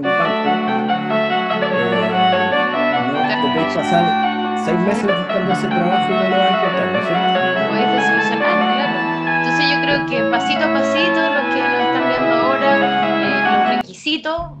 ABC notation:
X:1
M:3/4
L:1/16
Q:1/4=144
K:D
V:1 name="Violin"
d2 e2 f2 g2 f2 e2 | f2 e d c2 d e f2 c2 | d2 e2 f2 g a b2 e2 | g4 f4 z4 |
d2 e2 f2 g2 f2 e2 | f2 e d c2 d e f2 c2 | [K:A] e2 f2 g2 a2 d2 f2 | a4 g6 z2 |
c2 f2 e4 a4 | g4 f2 e2 e4 | c2 f2 e2 g2 f2 e f |]
V:2 name="Violin"
F2 A2 F2 A2 F2 A2 | F2 A2 F2 A2 F2 A2 | F2 D2 F2 D2 E2 G2 | D2 F2 D2 F2 E2 A2 |
F12- | F12 | [K:A] A8 F4 | E8- E2 z2 |
z4 c8 | B8 G4- | G8 F4 |]
V:3 name="Viola" clef=bass
F,2 A,2 F,2 A,2 F,2 A,2 | F,2 A,2 F,2 A,2 F,2 A,2 | D2 B,2 D2 B,2 B,2 D2 | F2 D2 F2 D2 A,2 C2 |
D, F, A, F, D, F, A, F, D, F, A, F, | C, F, A, F, C, F, A, F, C, F, A, F, | [K:A] C, E, A, E, C, E, A, E, D, F, A, F, | E, E, E, E, E, E, E, E, E, E, E, E, |
E2 C2 E2 C2 E2 C2 | E2 D2 E2 D2 E2 D2 | E2 C2 E2 C2 D2 B,2 |]
V:4 name="Cello" clef=bass
D,,12 | F,,12 | B,,8 G,,4 | A,,8- A,,2 z2 |
D,,12 | F,,12 | [K:A] C,,8 D,,4 | E,,8- E,,2 z2 |
A,,12 | B,,12 | C,,8 D,,4 |]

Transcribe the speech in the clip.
un banco, em, no te puedes pasar seis meses buscando ese trabajo y no lo vas a encontrar, ¿no es cierto? Te podéis desilusionar, claro. Entonces yo creo que pasito a pasito, los que nos están viendo ahora, eh, los requisitos,